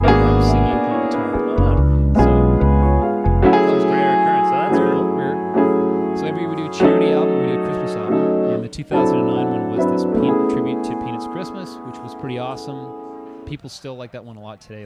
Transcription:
0.04 fretless electric bass G#1, upright piano A#3 B3 D4 F#4
0.08 upright piano G#4
0.48 upright piano G#4 E5
0.71 upright piano F#4 D5, muted fretless electric bass stroke
0.91 upright piano E4 C#5
1.14 upright piano D4 B4
1.33 upright piano B3 G#4, muted fretless electric bass stroke
1.56 fretless electric bass F#1, upright piano D4 B4
1.77 fretless electric bass C#2
2.15 fretless electric bass B1, upright piano G#3 B3 C#4 F4
2.19 upright piano G#4
2.60 fretless electric bass C#2, upright piano B4
2.82 upright piano F4 C#5
3.02 upright piano G#4 F5
3.24 fretless electric bass F1, upright piano B4 G#5
3.42 upright piano F#3 A3 C#4 E4 F#4
3.53 upright piano G#4
4.69 upright piano F#3 A3 C#4 E4
4.73 upright piano G#4
5.54 upright piano F#3 A3 C#4 E4 G#4
6.80 upright piano F#3 A3 C#4 D#4
6.84 upright piano A4
8.07 upright piano F#3 A3 C#4 D#4
8.11 upright piano A4
8.91 upright piano F#3 C4 D4 E4 A4 A5
9.36 upright piano F#5
9.76 upright piano F#3 C4 D4 E4 E5
9.80 upright piano B4
10.12 upright piano A3
10.16 upright piano B3 C#4
10.25 upright piano E4 G#4

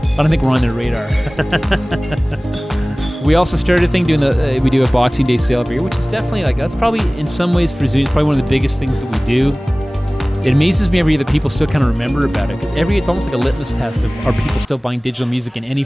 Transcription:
Already playing: analog polysynth G#2 C4 D#4 G#4 D#5, string section D#3 G#3 C4 G#4
0.03 analog synth bass G#1, kick, closed hi-hat
0.17 closed hi-hat
0.30 analog synth bass G#1, closed hi-hat
0.43 closed hi-hat
0.57 analog synth bass G#1, kick, clap, closed hi-hat
0.70 closed hi-hat
0.83 analog synth bass G#1, closed hi-hat
0.97 closed hi-hat
1.10 analog synth bass G#1, analog polysynth G#2 C4 D#4 G#4 D#5, kick, closed hi-hat
1.24 closed hi-hat
1.37 analog synth bass G#1, closed hi-hat
1.50 closed hi-hat
1.64 analog synth bass G#2, kick, clap, closed hi-hat
1.77 closed hi-hat
1.91 analog synth bass G#1, analog polysynth G#2 C4 D#4 G#4 D#5, closed hi-hat
2.04 closed hi-hat
2.17 analog synth bass G#1, kick, closed hi-hat
2.31 closed hi-hat
2.44 analog synth bass G#1, analog polysynth G#2 C4 D#4 G#4 D#5, closed hi-hat
2.58 closed hi-hat
2.71 analog synth bass G#2, kick, clap, closed hi-hat
2.84 closed hi-hat
2.98 analog synth bass G#1, analog polysynth C4 D#4 G#4 D#5, closed hi-hat
3.11 closed hi-hat
3.24 analog synth bass A#1, analog polysynth A#2 A#3 D4 F4 D5, string section D3 F3 A#3 F4, kick, closed hi-hat
3.38 closed hi-hat
3.51 analog synth bass A#1, closed hi-hat
3.65 closed hi-hat
3.78 analog synth bass A#2, kick, clap, closed hi-hat
3.92 closed hi-hat
4.05 analog synth bass A#1, analog polysynth A#2 A#3 D4 F4 D5, closed hi-hat
4.19 closed hi-hat
4.32 analog synth bass A#1, kick, closed hi-hat
4.45 closed hi-hat
4.59 analog synth bass A#1, closed hi-hat
4.72 closed hi-hat
4.85 analog synth bass A#1, kick, clap, closed hi-hat
4.99 closed hi-hat
5.12 analog synth bass A#1, closed hi-hat
5.26 closed hi-hat
5.39 analog synth bass A#1, analog polysynth A#2 A#3 D4 F4 D5, string section G#3, kick, closed hi-hat
5.52 closed hi-hat
5.66 analog synth bass A#1, closed hi-hat
5.79 closed hi-hat
5.93 analog synth bass A#2, kick, clap, closed hi-hat
6.06 closed hi-hat
6.19 analog synth bass A#1, analog polysynth A#2 A#3 D4 F4 D5, closed hi-hat
6.33 closed hi-hat
6.46 analog synth bass A#1, kick, closed hi-hat
6.60 closed hi-hat
6.73 analog synth bass A#1, closed hi-hat
6.86 closed hi-hat
7.00 analog synth bass A#1, kick, clap, closed hi-hat
7.13 closed hi-hat
7.27 analog synth bass A#1, closed hi-hat
7.40 closed hi-hat
7.53 analog synth bass G1, analog polysynth G2 A#3 D4 G4 D5, string section G3 A#3 G4, kick, closed hi-hat
7.67 closed hi-hat
7.80 analog synth bass G1, closed hi-hat
7.93 closed hi-hat
8.07 analog synth bass G2, kick, clap, closed hi-hat
8.20 closed hi-hat
8.34 analog synth bass G1, analog polysynth G2 A#3 D4 G4 D5, closed hi-hat
8.47 closed hi-hat
8.60 analog synth bass G1, kick, closed hi-hat
8.74 closed hi-hat
8.87 analog synth bass G1, closed hi-hat
9.01 closed hi-hat
9.14 analog synth bass G1, kick, clap, closed hi-hat
9.27 closed hi-hat
9.41 analog synth bass G1, closed hi-hat
9.54 closed hi-hat
9.67 analog synth bass G1, analog polysynth G2 A#3 D4 G4 D5, kick, closed hi-hat
9.81 closed hi-hat
9.94 analog synth bass G1, closed hi-hat
10.08 closed hi-hat
10.21 analog synth bass G2, kick, clap, closed hi-hat
10.35 closed hi-hat
10.48 analog synth bass G1, analog polysynth G2 A#3 D4 G4 D5, closed hi-hat
10.61 closed hi-hat
10.75 analog synth bass G1, kick, closed hi-hat
10.88 closed hi-hat
11.01 analog synth bass G1, closed hi-hat
11.15 closed hi-hat
11.28 analog synth bass G1, kick, clap, closed hi-hat
11.42 closed hi-hat
11.55 analog synth bass G1, closed hi-hat, high tom
11.69 closed hi-hat, mid tom
11.82 analog synth bass A#1, analog polysynth A#2 A#3 C#4 F4 C#5, string section F4 A#4 C#5 A#5, kick, closed hi-hat, riser
11.95 closed hi-hat
12.08 analog synth bass A#1, analog synth lead C#4, closed hi-hat
12.22 closed hi-hat
12.35 analog synth bass A#2, kick, clap, closed hi-hat
12.49 closed hi-hat
12.62 analog synth bass A#1, analog polysynth A#2 A#3 C#4 F4 C#5, closed hi-hat
12.76 closed hi-hat
12.89 analog synth bass A#1, analog synth lead C#4, kick, closed hi-hat
13.03 closed hi-hat
13.16 analog synth bass A#1, closed hi-hat
13.29 closed hi-hat
13.42 analog synth bass A#1, kick, clap, closed hi-hat
13.56 closed hi-hat
13.69 analog synth bass A#1, analog synth lead A#3, closed hi-hat
13.83 closed hi-hat
13.96 analog synth bass G#1, analog polysynth G#2 G#3 D#4 G4 C5, string section G#3 D#5 G5 C6, kick, closed hi-hat
14.09 closed hi-hat
14.23 analog synth bass G#1, closed hi-hat
14.36 closed hi-hat
14.49 analog synth bass G#2, analog synth lead G#3, kick, clap, closed hi-hat

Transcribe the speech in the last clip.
I don't think we're on their radar. we also started a thing doing the. Uh, we do a Boxing Day sale every year, which is definitely like that's probably in some ways for Zoom. It's probably one of the biggest things that we do. It amazes me every year that people still kind of remember about it because every it's almost like a litmus test of are people still buying digital music in any